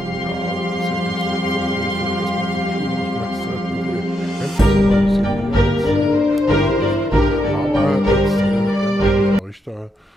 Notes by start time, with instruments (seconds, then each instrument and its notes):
Already playing: double bass section F1, cello section F2, french horn section G3 C4, viola section G4, violin section F5 C6
2.06 reverse cymbal
4.59 double bass section G1, cello section G2, french horn section G3, viola section G4 A#4, violin section A#4, taiko, impact, triangle
4.91 double bass section G1, cello section G2, viola section A#4, violin section D5
5.23 double bass section G1, cello section G2, french horn section A#3, viola section A#4 D5, violin section G5
5.54 double bass section G1, cello section G2, viola section G4 A#4, violin section A#4, taiko
5.84 double bass section G1, cello section G2, french horn section D4, violin section A#4 D5, viola section A#4
6.17 violin section C5
6.48 double bass section G1, cello section G2, french horn section E4, viola section G4 A#4, violin section A#4, taiko
6.81 double bass section G1, cello section G2, viola section A#4, violin section D5
7.12 double bass section G1, cello section G2, french horn section D4, viola section G4 A#4, violin section A#4, taiko
7.43 double bass section G1, cello section G2, viola section A#3 G4, violin section A4 D5
7.74 double bass section G1, cello section G2, french horn section G3, violin section A#4 G5, viola section A#4 D5
8.06 double bass section G1, cello section G2, viola section G4 A#4, violin section A#4 C5, taiko
8.38 double bass section G1, cello section G2, violin section A#4 D5, viola section A#4
8.69 violin section D5
9.01 double bass section G1, cello section G2, viola section G4 A#4, violin section A#4 C5, taiko
9.32 double bass section G1, cello section G2, viola section A#4, violin section A#4 D5